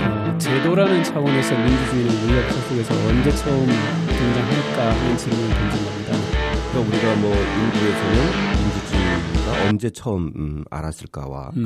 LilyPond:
<<
  \new Staff \with { instrumentName = "Transistor combo organ" } { \time 4/4 \key a \major \tempo 4 = 148 <e' a' e''>8 r8 <e' a' e''>8 r8 <e' a' e''>8 r8 <e' a' e''>8 r8 | <e' a' e''>8 r8 <e' a' e''>8 r8 <e' a' e''>8 r8 <e' a' e''>8 r8 | <e' a' e''>8 r8 <e' a' e''>8 r8 <c' g' c''>8 r8 <d' a' d''>8 r8 | <e' gis' b'>8 r8 <e' gis' b'>8 r8 <e' gis' b'>8 r8 <e' gis' b'>8 r8 |
<e' gis' b'>8 r8 <e' gis' b'>8 r8 <d' g' d''>8 r8 <e' a' e''>8 r8 | <gis' b' e''>8 r8 <gis' b' e''>8 r8 <gis' b' e''>8 r8 <gis' b' e''>8 r8 | }
  \new Staff \with { instrumentName = "Overdriven electric guitar" } { \clef bass \time 4/4 \key a \major r8 <a, e>8 <d a d'>8 <a, e>8 <c g c'>8 <a, e>8 <a, e a>4 | <a, e a>8 r4 <c g c'>8 r4 <a, e>8 <g, d g>8 | r8 <a, e>8 <d a d'>8 <a, e>8 <c g c'>4 <d a d'>4 | <e, b, e>8 r4 <g, d g>8 r4 <e, b,>8 <d a d'>8 |
r8 <e, b,>8 <a, e a>8 <e, b,>8 <g, d g>4 <a, e a>4 | <e, b, e>8 <g, d g>8 <e, b,>8 r8 <a, e a>8 r4 <d a d'>8 | }
  \new DrumStaff \with { instrumentName = "Drums" } \drummode { \time 4/4 r4 r4 r4 r4 | <hho bd sn>4 <hho sn>8 bd8 <hho sn>4 <hho sn>8 bd8 | <hho bd sn>4 <hho sn>4 <hho bd sn>4 <hho sn>4 | <hho bd sn>4 <hho sn>8 bd8 <hho sn>4 <hho sn>8 bd8 |
<hho bd sn>4 <hho sn>4 <hho bd sn>4 <hho sn>4 | <cymc bd sn>4 <hho bd sn>4 <hho bd sn>4 <hho bd sn>4 | }
>>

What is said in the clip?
어, 제도라는 차원에서 민주주의는 우리 역사 속에서 언제 처음 등장할까 하는 질문을 던진 겁니다. 그러니까 우리가 뭐 일부에서는 민주주의가 언제 처음 음, 알았을까와 음.